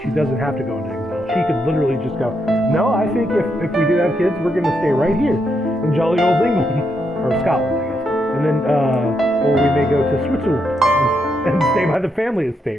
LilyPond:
\new Staff \with { instrumentName = "Grand piano" } { \time 6/8 \key a \minor \tempo 4. = 51 << { g''4. f''4. | e''4 b'8 d''4 a''8~ | a''4. f''4. | e''4 a'8 r4 e''8 |
\key d \dorian f''4. c'''4 b''8 | } \\ { a,16 a16 c'16 e'16 a'16 c''16 a'16 e'16 c'16 a16 e16 a16 | a,16 gis16 d'16 e'16 gis'16 e'16 d'16 gis'16 e'16 d'16 e16 gis16 | a,16 a16 c'16 e'16 a'16 c''16 a'16 e'16 c'16 a16 e16 a16 | c16 c'16 e'16 c'16 a16 c'16 a16 c'16 a16 e'16 a16 c'16 |
f,16 a16 c'16 d'16 a'16 c''16 d''16 a'16 d'16 c'16 c16 a16 | } >> }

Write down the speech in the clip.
She doesn't have to go into exile. She could literally just go. No, I think if if we do have kids, we're going to stay right here in jolly old England or Scotland, I guess, and then uh, or we may go to Switzerland and, and stay by the family estate.